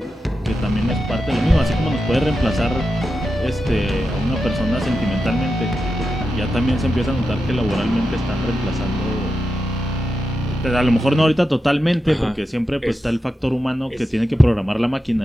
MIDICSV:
0, 0, Header, 1, 5, 480
1, 0, Start_track
1, 0, Key_signature, 2, "minor"
1, 0, Tempo, 849858
1, 257, Time_signature, 4, 2, 24, 8
1, 1700, Tempo, 892857
1, 2660, Tempo, 931677
1, 3140, Tempo, 981997
1, 4100, Tempo, 1022147
1, 6788, End_track
2, 0, Start_track
2, 0, Title_t, "Lead electric guitar"
2, 0, Program_c, 0, 29
2, 514, Note_on_c, 0, 78, 109
2, 620, Note_off_c, 0, 78, 0
2, 623, Note_on_c, 0, 76, 85
2, 733, Note_off_c, 0, 76, 0
2, 739, Note_on_c, 0, 78, 83
2, 851, Note_off_c, 0, 78, 0
2, 855, Note_on_c, 0, 74, 92
2, 970, Note_off_c, 0, 74, 0
2, 975, Note_on_c, 0, 78, 83
2, 1087, Note_off_c, 0, 78, 0
2, 1089, Note_on_c, 0, 76, 89
2, 1207, Note_off_c, 0, 76, 0
2, 1211, Note_on_c, 0, 78, 94
2, 1329, Note_off_c, 0, 78, 0
2, 1338, Note_on_c, 0, 74, 90
2, 1453, Note_off_c, 0, 74, 0
2, 1466, Note_on_c, 0, 78, 95
2, 1579, Note_off_c, 0, 78, 0
2, 1584, Note_on_c, 0, 76, 81
2, 1700, Note_off_c, 0, 76, 0
2, 1708, Note_on_c, 0, 78, 88
2, 1818, Note_off_c, 0, 78, 0
2, 1827, Note_on_c, 0, 74, 78
2, 1937, Note_off_c, 0, 74, 0
2, 1949, Note_on_c, 0, 71, 94
2, 2173, Note_off_c, 0, 71, 0
2, 2427, Note_on_c, 0, 74, 94
2, 2658, Note_off_c, 0, 74, 0
2, 2674, Note_on_c, 0, 76, 90
2, 2898, Note_off_c, 0, 76, 0
2, 2906, Note_on_c, 0, 78, 89
2, 3136, Note_off_c, 0, 78, 0
2, 3153, Note_on_c, 0, 78, 88
2, 3373, Note_off_c, 0, 78, 0
2, 6788, End_track
3, 0, Start_track
3, 0, Title_t, "Distorted electric guitar"
3, 0, Program_c, 1, 30
3, 262, Note_on_c, 1, 35, 100
3, 264, Note_on_c, 1, 42, 103
3, 266, Note_on_c, 1, 47, 96
3, 489, Note_off_c, 1, 35, 0
3, 490, Note_off_c, 1, 42, 0
3, 491, Note_off_c, 1, 47, 0
3, 499, Note_on_c, 1, 35, 66
3, 499, Note_on_c, 1, 42, 69
3, 615, Note_off_c, 1, 35, 0
3, 615, Note_off_c, 1, 42, 0
3, 623, Note_on_c, 1, 42, 65
3, 625, Note_on_c, 1, 35, 64
3, 737, Note_off_c, 1, 42, 0
3, 738, Note_off_c, 1, 35, 0
3, 741, Note_on_c, 1, 45, 88
3, 745, Note_on_c, 1, 52, 103
3, 749, Note_on_c, 1, 57, 106
3, 1209, Note_off_c, 1, 45, 0
3, 1211, Note_off_c, 1, 52, 0
3, 1213, Note_off_c, 1, 57, 0
3, 1221, Note_on_c, 1, 35, 90
3, 1221, Note_on_c, 1, 42, 98
3, 1226, Note_on_c, 1, 47, 106
3, 1573, Note_off_c, 1, 35, 0
3, 1574, Note_off_c, 1, 42, 0
3, 1575, Note_on_c, 1, 45, 80
3, 1576, Note_off_c, 1, 47, 0
3, 1580, Note_on_c, 1, 52, 94
3, 1691, Note_off_c, 1, 45, 0
3, 1694, Note_off_c, 1, 52, 0
3, 1700, Note_on_c, 1, 35, 64
3, 1703, Note_on_c, 1, 42, 69
3, 1810, Note_off_c, 1, 35, 0
3, 1812, Note_off_c, 1, 42, 0
3, 1817, Note_on_c, 1, 35, 64
3, 1818, Note_on_c, 1, 42, 69
3, 2006, Note_off_c, 1, 35, 0
3, 2007, Note_off_c, 1, 42, 0
3, 2047, Note_on_c, 1, 38, 91
3, 2056, Note_on_c, 1, 45, 96
3, 2163, Note_off_c, 1, 38, 0
3, 2167, Note_off_c, 1, 45, 0
3, 2176, Note_on_c, 1, 38, 95
3, 2177, Note_on_c, 1, 45, 94
3, 2288, Note_off_c, 1, 38, 0
3, 2288, Note_off_c, 1, 45, 0
3, 2298, Note_on_c, 1, 42, 93
3, 2300, Note_on_c, 1, 49, 91
3, 2410, Note_off_c, 1, 42, 0
3, 2411, Note_off_c, 1, 49, 0
3, 2419, Note_on_c, 1, 38, 92
3, 2421, Note_on_c, 1, 45, 99
3, 2531, Note_off_c, 1, 38, 0
3, 2532, Note_off_c, 1, 45, 0
3, 2538, Note_on_c, 1, 41, 81
3, 2543, Note_on_c, 1, 48, 93
3, 2653, Note_off_c, 1, 41, 0
3, 2655, Note_off_c, 1, 48, 0
3, 2658, Note_on_c, 1, 35, 98
3, 2660, Note_on_c, 1, 42, 103
3, 2662, Note_on_c, 1, 47, 102
3, 2890, Note_off_c, 1, 35, 0
3, 2890, Note_off_c, 1, 42, 0
3, 2891, Note_off_c, 1, 47, 0
3, 2901, Note_on_c, 1, 45, 86
3, 2904, Note_on_c, 1, 52, 89
3, 2909, Note_on_c, 1, 57, 103
3, 3134, Note_off_c, 1, 45, 0
3, 3135, Note_off_c, 1, 52, 0
3, 3138, Note_off_c, 1, 57, 0
3, 3142, Note_on_c, 1, 41, 94
3, 3147, Note_on_c, 1, 48, 93
3, 3148, Note_on_c, 1, 53, 105
3, 3367, Note_off_c, 1, 41, 0
3, 3369, Note_off_c, 1, 48, 0
3, 3370, Note_off_c, 1, 53, 0
3, 3374, Note_on_c, 1, 38, 82
3, 3379, Note_on_c, 1, 45, 100
3, 3380, Note_on_c, 1, 50, 91
3, 3603, Note_off_c, 1, 38, 0
3, 3606, Note_off_c, 1, 45, 0
3, 3606, Note_off_c, 1, 50, 0
3, 3612, Note_on_c, 1, 42, 95
3, 3616, Note_on_c, 1, 49, 92
3, 3724, Note_off_c, 1, 42, 0
3, 3726, Note_off_c, 1, 49, 0
3, 3728, Note_on_c, 1, 40, 91
3, 3730, Note_on_c, 1, 47, 95
3, 3843, Note_off_c, 1, 40, 0
3, 3845, Note_off_c, 1, 47, 0
3, 3856, Note_on_c, 1, 35, 92
3, 3858, Note_on_c, 1, 42, 89
3, 3860, Note_on_c, 1, 47, 88
3, 4089, Note_off_c, 1, 35, 0
3, 4095, Note_off_c, 1, 42, 0
3, 4095, Note_on_c, 1, 35, 94
3, 4096, Note_off_c, 1, 47, 0
3, 4106, Note_on_c, 1, 42, 86
3, 4117, Note_on_c, 1, 47, 96
3, 5739, Note_off_c, 1, 35, 0
3, 5749, Note_off_c, 1, 42, 0
3, 5760, Note_off_c, 1, 47, 0
3, 6788, End_track
4, 0, Start_track
4, 0, Title_t, "Fingered electric bass"
4, 0, Program_c, 2, 33
4, 259, Note_on_c, 2, 23, 94
4, 479, Note_off_c, 2, 23, 0
4, 495, Note_on_c, 2, 23, 82
4, 605, Note_off_c, 2, 23, 0
4, 614, Note_on_c, 2, 23, 87
4, 724, Note_off_c, 2, 23, 0
4, 739, Note_on_c, 2, 33, 96
4, 1193, Note_off_c, 2, 33, 0
4, 1211, Note_on_c, 2, 23, 92
4, 1554, Note_off_c, 2, 23, 0
4, 1583, Note_on_c, 2, 33, 91
4, 1694, Note_off_c, 2, 33, 0
4, 1697, Note_on_c, 2, 23, 79
4, 1808, Note_off_c, 2, 23, 0
4, 1818, Note_on_c, 2, 23, 79
4, 2038, Note_off_c, 2, 23, 0
4, 2055, Note_on_c, 2, 26, 94
4, 2166, Note_off_c, 2, 26, 0
4, 2174, Note_on_c, 2, 26, 94
4, 2285, Note_off_c, 2, 26, 0
4, 2294, Note_on_c, 2, 30, 90
4, 2406, Note_off_c, 2, 30, 0
4, 2418, Note_on_c, 2, 26, 90
4, 2530, Note_off_c, 2, 26, 0
4, 2542, Note_on_c, 2, 29, 97
4, 2654, Note_off_c, 2, 29, 0
4, 2659, Note_on_c, 2, 23, 93
4, 2880, Note_off_c, 2, 23, 0
4, 2897, Note_on_c, 2, 33, 86
4, 3122, Note_off_c, 2, 33, 0
4, 3143, Note_on_c, 2, 29, 90
4, 3358, Note_off_c, 2, 29, 0
4, 3374, Note_on_c, 2, 26, 88
4, 3594, Note_off_c, 2, 26, 0
4, 3609, Note_on_c, 2, 30, 95
4, 3722, Note_off_c, 2, 30, 0
4, 3732, Note_on_c, 2, 28, 94
4, 3845, Note_off_c, 2, 28, 0
4, 3852, Note_on_c, 2, 23, 83
4, 4082, Note_off_c, 2, 23, 0
4, 4102, Note_on_c, 2, 23, 88
4, 5603, Note_off_c, 2, 23, 0
4, 6788, End_track
5, 0, Start_track
5, 0, Title_t, "Drums"
5, 141, Note_on_c, 9, 36, 92
5, 198, Note_off_c, 9, 36, 0
5, 257, Note_on_c, 9, 46, 56
5, 260, Note_on_c, 9, 36, 116
5, 314, Note_off_c, 9, 46, 0
5, 316, Note_off_c, 9, 36, 0
5, 733, Note_on_c, 9, 46, 59
5, 748, Note_on_c, 9, 38, 101
5, 790, Note_off_c, 9, 46, 0
5, 805, Note_off_c, 9, 38, 0
5, 972, Note_on_c, 9, 36, 86
5, 1028, Note_off_c, 9, 36, 0
5, 1210, Note_on_c, 9, 46, 55
5, 1212, Note_on_c, 9, 36, 102
5, 1266, Note_off_c, 9, 46, 0
5, 1268, Note_off_c, 9, 36, 0
5, 1456, Note_on_c, 9, 36, 86
5, 1512, Note_off_c, 9, 36, 0
5, 1699, Note_on_c, 9, 46, 53
5, 1714, Note_on_c, 9, 38, 109
5, 1753, Note_off_c, 9, 46, 0
5, 1767, Note_off_c, 9, 38, 0
5, 2054, Note_on_c, 9, 36, 85
5, 2108, Note_off_c, 9, 36, 0
5, 2175, Note_on_c, 9, 36, 112
5, 2176, Note_on_c, 9, 46, 54
5, 2228, Note_off_c, 9, 36, 0
5, 2230, Note_off_c, 9, 46, 0
5, 2658, Note_on_c, 9, 46, 51
5, 2672, Note_on_c, 9, 38, 104
5, 2710, Note_off_c, 9, 46, 0
5, 2724, Note_off_c, 9, 38, 0
5, 2898, Note_on_c, 9, 36, 81
5, 2950, Note_off_c, 9, 36, 0
5, 3140, Note_on_c, 9, 36, 101
5, 3153, Note_on_c, 9, 38, 56
5, 3189, Note_off_c, 9, 36, 0
5, 3202, Note_off_c, 9, 38, 0
5, 3271, Note_on_c, 9, 38, 59
5, 3320, Note_off_c, 9, 38, 0
5, 3374, Note_on_c, 9, 48, 67
5, 3423, Note_off_c, 9, 48, 0
5, 3490, Note_on_c, 9, 48, 64
5, 3539, Note_off_c, 9, 48, 0
5, 3614, Note_on_c, 9, 47, 81
5, 3663, Note_off_c, 9, 47, 0
5, 3737, Note_on_c, 9, 45, 76
5, 3786, Note_off_c, 9, 45, 0
5, 3855, Note_on_c, 9, 43, 89
5, 3904, Note_off_c, 9, 43, 0
5, 3982, Note_on_c, 9, 43, 83
5, 4031, Note_off_c, 9, 43, 0
5, 4106, Note_on_c, 9, 43, 97
5, 4106, Note_on_c, 9, 55, 82
5, 4118, Note_on_c, 9, 38, 101
5, 4153, Note_off_c, 9, 43, 0
5, 4153, Note_off_c, 9, 55, 0
5, 4165, Note_off_c, 9, 38, 0
5, 6788, End_track
0, 0, End_of_file